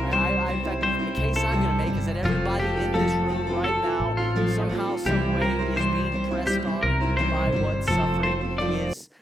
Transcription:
0.00 0.96 C2 medium
0.00 0.11 G3 soft
0.00 0.11 C4 soft
0.00 0.12 E4 soft
0.00 0.12 A#4 medium
0.00 0.11 C5 soft
0.11 0.47 C3 medium
0.11 0.47 E3 medium
0.11 0.45 G3 medium
0.11 0.47 C4 medium
0.11 0.48 E4 medium
0.11 0.48 C5 medium
0.46 0.64 G3 medium
0.46 0.65 C4 medium
0.46 0.64 E4 medium
0.46 0.62 C5 medium
0.64 0.80 G3 soft
0.64 0.81 C4 soft
0.64 0.82 E4 soft
0.64 0.82 C5 medium
0.81 0.99 G3 soft
0.81 1.00 C4 medium
0.81 0.99 E4 medium
0.81 0.98 C5 medium
0.99 1.36 G3 soft
0.99 1.35 C4 soft
0.99 1.34 E4 soft
0.99 1.33 C5 soft
1.18 1.89 C2 medium
1.34 1.52 G3 soft
1.34 1.52 C4 soft
1.34 1.53 E4 soft
1.34 1.85 A4 medium
1.34 1.52 C5 soft
1.52 1.88 C3 medium
1.52 1.88 E3 medium
1.52 1.86 G3 medium
1.52 1.87 C4 medium
1.52 1.88 E4 medium
1.52 1.89 C5 medium
1.87 2.21 G1 medium
1.87 2.23 G3 medium
1.87 2.23 C4 soft
1.87 2.24 E4 medium
1.87 2.24 C5 medium
2.23 3.78 F1 medium
2.23 2.58 F3 medium
2.23 2.57 A3 medium
2.23 2.58 C4 medium
2.23 2.59 F4 medium
2.23 2.60 A4 medium
2.58 2.76 A3 soft
2.58 2.77 C4 medium
2.58 2.76 F4 medium
2.58 2.95 G4 medium
2.58 2.75 A4 medium
2.76 2.94 C4 soft
2.76 2.94 F4 soft
2.76 2.94 A4 soft
2.93 3.29 F3 medium
2.93 3.28 A3 medium
2.93 3.29 C4 medium
2.93 3.30 F4 medium
2.93 3.30 A4 medium
3.29 3.47 A3 medium
3.29 3.47 C4 medium
3.29 3.48 F4 medium
3.29 3.46 A4 medium
3.47 3.64 C4 soft
3.47 3.66 F4 soft
3.47 3.65 A4 soft
3.64 3.82 A3 soft
3.64 3.83 C4 medium
3.64 3.83 F4 soft
3.64 3.81 A4 medium
3.82 4.19 C4 soft
3.82 4.19 F4 soft
3.82 4.17 A4 soft
4.00 4.67 A1 medium
4.18 4.36 C4 soft
4.18 4.36 F4 soft
4.18 4.35 A4 medium
4.36 4.71 F3 medium
4.36 4.68 A3 medium
4.36 4.70 C4 medium
4.36 4.71 F4 medium
4.36 4.72 A4 medium
4.69 4.88 A3 medium
4.69 4.88 C4 medium
4.69 4.88 F4 medium
4.69 4.87 A4 medium
4.88 5.06 C4 soft
4.88 5.07 F4 soft
4.88 5.06 A4 soft
5.06 6.61 C2 medium
5.06 5.41 C3 medium
5.06 5.42 E3 medium
5.06 5.40 G3 medium
5.06 5.41 C4 medium
5.06 5.42 E4 medium
5.06 5.42 G4 medium
5.06 5.42 C5 medium
5.41 5.59 G3 soft
5.41 5.59 C4 soft
5.41 5.59 E4 medium
5.41 5.77 A#4 medium
5.41 5.58 C5 medium
5.59 5.76 G3 soft
5.59 5.77 C4 soft
5.59 5.77 E4 soft
5.59 5.77 C5 soft
5.77 6.12 C3 medium
5.77 6.12 E3 medium
5.77 6.11 G3 medium
5.77 6.12 C4 medium
5.77 6.13 E4 medium
5.77 6.13 C5 medium
6.12 6.30 G3 medium
6.12 6.30 C4 medium
6.12 6.30 E4 medium
6.12 6.28 C5 medium
6.29 6.46 G3 soft
6.29 6.47 C4 soft
6.29 6.48 E4 soft
6.29 6.47 C5 soft
6.47 6.65 G3 medium
6.47 6.66 C4 medium
6.47 6.65 E4 medium
6.47 6.56 G4 medium
6.47 6.64 C5 medium
6.65 7.02 G3 soft
6.65 7.01 C4 soft
6.65 7.00 E4 soft
6.65 6.99 C5 soft
6.83 7.53 C2 medium
6.83 7.17 A#4 medium
7.01 7.18 G3 soft
7.01 7.18 C4 soft
7.01 7.19 E4 soft
7.01 7.18 C5 soft
7.18 7.53 C3 medium
7.18 7.54 E3 medium
7.18 7.51 G3 medium
7.18 7.53 C4 medium
7.18 7.54 E4 medium
7.18 7.55 C5 medium
7.52 7.86 G1 medium
7.52 7.88 G3 medium
7.52 7.88 C4 medium
7.52 7.89 E4 medium
7.52 7.90 C5 medium
7.88 8.93 F1 medium
7.88 8.24 F3 medium
7.88 8.22 A3 medium
7.88 8.24 C4 medium
7.88 8.25 F4 medium
7.88 8.23 A4 medium
7.88 8.25 C5 medium
8.23 8.41 A3 soft
8.23 8.42 C4 medium
8.23 8.42 F4 soft
8.23 8.40 C5 medium
8.41 8.60 C4 soft
8.41 8.60 F4 soft
8.41 8.59 C5 soft
8.58 8.93 F3 medium
8.58 8.93 A3 medium
8.58 8.93 C4 medium
8.58 8.93 F4 medium
8.58 8.93 C5 medium
8.58 8.93 D5 medium

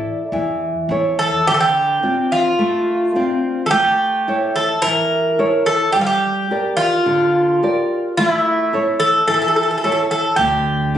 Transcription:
0.00 0.23 E4 soft
0.00 0.23 A4 soft
0.00 0.86 D5 medium
0.00 0.23 E5 medium
0.32 0.72 E2 medium
0.32 0.88 E3 medium
0.89 1.29 E2 medium
0.89 1.36 E4 soft
0.89 1.36 A4 soft
0.89 1.36 C#5 medium
1.19 1.45 A4 medium
1.47 2.02 D3 medium
1.47 1.54 G4 loud
1.54 1.60 A4 medium
1.61 2.34 G4 loud
2.03 2.48 C4 medium
2.03 2.48 D4 soft
2.03 2.49 F4 medium
2.32 3.62 F4 loud
2.59 3.14 A3 medium
3.16 3.61 C4 medium
3.16 3.61 D4 soft
3.16 3.61 F4 medium
3.66 3.70 A4 medium
3.71 4.27 A3 medium
3.71 4.52 G4 loud
4.28 4.73 E4 medium
4.28 4.73 A4 medium
4.28 4.73 C#5 medium
4.56 4.82 A4 loud
4.82 5.38 E3 medium
4.82 5.66 A#4 loud
5.39 5.84 E4 medium
5.39 5.84 A4 soft
5.39 5.85 C#5 medium
5.66 5.92 A4 loud
5.92 6.50 G3 medium
5.92 6.00 G4 loud
6.01 6.06 F4 medium
6.07 6.74 G4 loud
6.51 6.96 G4 medium
6.51 6.96 A#4 soft
6.51 6.96 D5 medium
6.77 8.17 F4 loud
7.06 7.61 D3 medium
7.63 8.07 G4 medium
7.63 8.07 A#4 soft
7.63 8.08 D5 medium
8.17 8.72 A3 medium
8.17 8.97 E4 medium
8.73 9.18 E4 medium
8.73 9.18 A4 soft
8.73 9.18 C#5 medium
9.00 9.26 A4 loud
9.28 9.82 E3 medium
9.28 9.33 A4 loud
9.34 9.40 A4 medium
9.42 9.47 A4 medium
9.48 9.55 A4 medium
9.56 9.62 A4 medium
9.63 9.69 A4 medium
9.71 9.76 A4 medium
9.78 9.83 A4 medium
9.84 10.28 E4 medium
9.84 9.91 A4 medium
9.84 10.28 A4 soft
9.84 10.29 C#5 medium
9.92 9.99 A4 medium
10.11 10.36 A4 medium
10.36 10.97 D2 loud
10.36 10.93 D3 medium
10.36 10.97 G4 medium

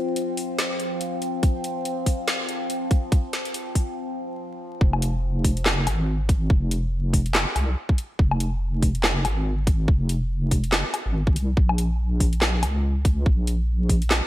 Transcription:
0.00 4.86 F3 medium
0.00 4.86 C4 medium
0.16 closed hi-hat medium
0.37 open hi-hat medium
0.58 snare loud
0.58 closed hi-hat medium
0.80 closed hi-hat medium
1.01 closed hi-hat medium
1.22 closed hi-hat medium
1.43 kick loud
1.43 closed hi-hat medium
1.64 closed hi-hat medium
1.85 closed hi-hat medium
2.06 kick medium
2.06 open hi-hat medium
2.28 snare loud
2.28 closed hi-hat medium
2.49 closed hi-hat medium
2.70 closed hi-hat medium
2.91 kick loud
2.91 closed hi-hat soft
3.12 kick loud
3.12 closed hi-hat medium
3.33 snare medium
3.33 closed hi-hat medium
3.45 closed hi-hat soft
3.54 closed hi-hat medium
3.75 kick medium
3.75 open hi-hat medium
4.81 5.88 F1 loud
4.81 kick loud
4.93 low woodblock medium
5.02 closed hi-hat medium
5.44 kick medium
5.44 open hi-hat medium
5.57 closed hi-hat soft
5.66 snare loud
5.66 clap medium
5.87 6.49 G#1 loud
5.87 closed hi-hat medium
5.87 low woodblock soft
6.29 kick loud
6.29 closed hi-hat medium
6.50 7.45 F1 loud
6.50 kick loud
6.71 closed hi-hat medium
7.13 kick medium
7.13 open hi-hat medium
7.26 closed hi-hat soft
7.35 snare loud
7.35 clap medium
7.56 7.75 C2 loud
7.56 closed hi-hat medium
7.56 low woodblock medium
7.89 kick loud
7.98 closed hi-hat medium
8.19 9.26 F1 loud
8.19 kick loud
8.31 low woodblock medium
8.40 closed hi-hat medium
8.82 kick medium
8.82 open hi-hat medium
8.95 closed hi-hat soft
9.04 snare loud
9.04 clap medium
9.25 9.87 G#1 medium
9.25 closed hi-hat medium
9.25 low woodblock medium
9.67 kick loud
9.67 closed hi-hat medium
9.88 10.83 F1 loud
9.88 kick loud
10.09 closed hi-hat medium
10.51 kick medium
10.51 open hi-hat medium
10.64 closed hi-hat soft
10.72 snare loud
10.72 clap medium
10.94 closed hi-hat medium
10.94 low woodblock medium
11.06 11.37 G#1 medium
11.27 kick loud
11.36 11.56 C2 medium
11.36 closed hi-hat medium
11.57 12.64 A#1 loud
11.57 kick loud
11.69 low woodblock medium
11.78 closed hi-hat medium
12.20 kick medium
12.20 open hi-hat medium
12.33 closed hi-hat soft
12.42 snare loud
12.42 clap medium
12.63 13.25 C#2 medium
12.63 closed hi-hat medium
12.63 low woodblock medium
13.05 kick loud
13.05 closed hi-hat medium
13.26 14.21 A#1 loud
13.26 kick loud
13.47 closed hi-hat medium
13.89 kick medium
13.89 open hi-hat loud
14.02 closed hi-hat soft
14.11 snare loud
14.11 clap medium

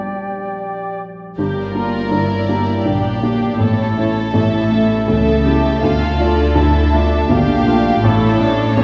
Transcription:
0.00 1.41 A#1 soft
0.00 1.35 G3 soft
0.00 1.35 D4 soft
0.00 1.02 G4 soft
0.00 1.35 G4 soft
0.00 1.02 D5 soft
0.00 1.02 G5 soft
1.37 2.82 G1 soft
1.37 1.74 G1 soft
1.37 1.74 G2 soft
1.37 2.83 G2 soft
1.37 1.72 G4 soft
1.37 2.82 A#4 soft
1.37 3.57 D5 soft
1.74 2.08 A#3 soft
1.74 2.08 D4 soft
1.74 2.11 F4 soft
1.74 2.09 G4 soft
2.10 2.48 G1 soft
2.10 2.48 G2 soft
2.10 2.85 E4 soft
2.49 2.82 A#3 soft
2.49 2.82 D4 soft
2.49 2.83 G4 soft
2.85 3.22 G1 soft
2.85 3.61 A#1 soft
2.85 3.22 G2 soft
2.85 3.60 A#2 soft
2.85 3.21 D4 soft
2.85 3.61 G4 soft
3.22 3.56 A#3 soft
3.22 3.59 D4 soft
3.22 3.57 D4 soft
3.22 3.57 G4 soft
3.60 3.96 A1 soft
3.60 5.06 A1 soft
3.60 3.97 A2 soft
3.60 5.06 A2 soft
3.60 4.34 E4 soft
3.60 5.07 A4 soft
3.60 3.96 C#5 soft
3.97 4.31 A3 soft
3.97 4.31 C#4 soft
3.97 4.31 E4 soft
3.97 4.34 C#5 soft
4.33 4.70 A1 soft
4.33 4.70 A2 soft
4.33 5.07 E4 soft
4.33 5.08 E5 soft
4.71 5.05 A3 soft
4.71 5.05 C#4 soft
4.71 5.05 E4 soft
5.08 5.44 A1 soft
5.08 5.82 C#2 soft
5.08 5.44 A2 soft
5.08 5.83 C#3 soft
5.08 7.25 A4 medium
5.08 5.46 A4 soft
5.08 5.82 E5 soft
5.45 5.79 A3 soft
5.45 5.80 C#4 soft
5.45 5.80 E4 soft
5.45 5.82 G4 medium
5.82 7.29 D2 medium
5.82 6.18 D2 soft
5.82 6.18 D3 soft
5.82 7.30 D3 medium
5.82 6.55 F4 medium
5.82 6.19 F5 medium
6.19 6.52 A3 soft
6.19 6.53 D4 soft
6.19 6.53 F4 soft
6.19 6.56 D5 medium
6.55 6.91 D2 soft
6.55 6.91 D3 soft
6.55 6.93 E4 medium
6.55 7.30 E5 soft
6.93 7.26 A3 soft
6.93 7.29 D4 medium
6.93 7.26 D4 soft
6.93 7.27 F4 soft
7.29 8.02 A#1 medium
7.29 7.65 D2 soft
7.29 8.02 A#2 medium
7.29 7.65 D3 soft
7.29 8.02 D4 medium
7.29 8.03 G4 medium
7.29 8.04 F5 medium
7.67 8.00 A3 soft
7.67 8.00 D4 soft
7.67 8.00 F4 soft
8.03 8.84 A1 medium
8.03 8.40 A1 medium
8.03 8.39 A2 medium
8.03 8.84 A2 medium
8.03 8.40 E4 medium
8.03 8.77 A4 medium
8.03 8.84 C#5 medium
8.40 8.74 A3 soft
8.40 8.74 C#4 soft
8.40 8.78 D4 medium
8.40 8.74 E4 medium
8.77 8.84 A1 medium
8.77 8.84 A2 medium
8.77 8.84 C#4 medium
8.77 8.84 C#5 medium

